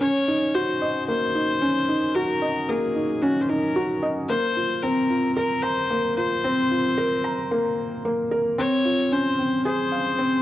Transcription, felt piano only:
0.01 C#4
0.28 D#4
0.55 F#4
0.82 D#5
1.08 A#3
1.35 D#4
1.61 C#4
1.89 D#4
2.16 F#4
2.42 D#5
2.69 A#3
2.96 D#4
3.22 C#4
3.49 D#4
3.76 F#4
4.02 D#5
4.29 A#3
4.56 F4
4.83 C4
5.10 F4
5.37 A#4
5.63 A#5
5.90 A#3
6.17 F4
6.44 C4
6.71 F4
6.98 A#4
7.24 A#5
7.51 A#3
8.05 A#3
8.31 A#4
8.58 C4
8.85 F4
9.12 C#4
9.39 C4
9.65 G#4
9.92 F5
10.19 C4

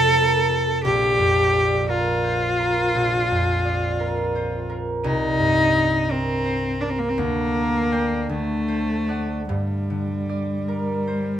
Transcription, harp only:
Already playing: F2 C3 A4 C5
0.15 A#4
0.50 A4
0.85 A#1
1.18 F2
1.53 D5
1.89 A#4
2.24 C5
2.59 A#4
2.95 A#1
3.31 F2
3.65 D5
4.00 A#4
4.35 C5
4.70 A#4
5.04 C2
5.39 G2
5.75 D#5
6.11 A#4
6.46 C5
6.82 A#4
7.18 D2
7.55 A#4
7.92 D5 G5
8.29 D2
8.68 C5
9.09 D5 F#5
9.49 G2
9.90 D3
10.29 D5
10.68 A#4
11.07 C5

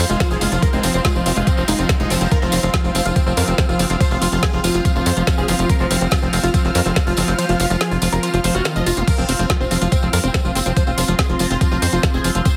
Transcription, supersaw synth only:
0.10 F4
0.20 F4
0.31 G#4
0.41 F4
0.52 F4
0.62 A#4
0.73 C4
0.84 C4
0.94 C4
1.05 F4
1.15 C4
1.26 C4
1.36 F4
1.47 C4
1.58 C4
1.68 D#4
1.79 C4
1.89 C4
2.00 D#4
2.10 C4
2.21 C4
2.31 A#4
2.42 C4
2.53 C4
2.63 C4
2.74 F4
2.84 C4
2.95 C4
3.06 F4
3.16 C4
3.27 C4
3.37 A#4
3.48 C4
3.58 C4
3.69 F4
3.79 C4
3.90 C4
4.01 C5
4.11 F4
4.22 F4
4.32 F4
4.43 G#4
4.53 F4
4.64 F4
4.75 F4
4.85 F4
4.96 F4
5.06 C5
5.17 F4
5.27 F4
5.38 G#4
5.48 F4
5.59 F4
5.70 A#4
5.80 C4
5.91 C4
6.01 C4
6.12 F4
6.22 C4
6.33 C4
6.43 F4
6.54 C4
6.65 C4
6.75 A#4
6.86 C4
6.96 C4
7.07 F4
7.17 C4
7.28 C4
7.39 C5
7.49 F4
7.60 F4
7.70 F4
7.81 G#4
7.91 F4
8.02 F4
8.13 A#4
8.23 F4
8.34 F4
8.44 C5
8.55 F4
8.65 F4
8.76 D#5
8.86 F4
8.97 F4
9.08 A#4
9.18 C4
9.29 C4
9.39 C4
9.50 F4
9.60 C4
9.71 C4
9.82 F4
9.92 C4
10.03 C4
10.13 A#4
10.24 C4
10.34 C4
10.45 F4
10.55 C4
10.66 C4
10.77 C5
10.87 F4
10.98 F4
11.08 F4
11.19 G#4
11.29 F4
11.40 F4
11.50 F4
11.61 F4
11.72 F4
11.82 C5
11.93 F4
12.03 F4
12.14 G#4
12.24 F4
12.35 F4
12.45 C5

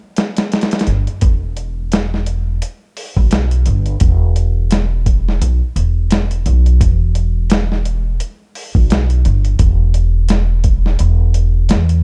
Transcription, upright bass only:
0.87 G1
1.22 E1
3.17 B1
3.67 G1
4.01 E1
5.42 B1
5.76 E1
6.46 B1
6.81 E1
8.75 B1
9.26 G1
9.59 E1
11.00 E1
11.70 E2

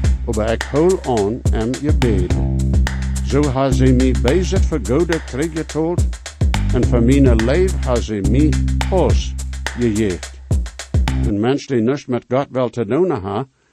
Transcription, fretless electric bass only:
Already playing: C2
2.02 C2
2.30 C2
3.71 C2
6.26 D2
6.54 G1
6.83 C2
8.24 C2
11.07 C2

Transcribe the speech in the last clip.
aber ik hol aan em je bed. Zo ha zij mij bezet voor gode teruggetold, en voor mijn leven ha zij mij hos gegeeft. Een mens die niks met God wel te doen ha,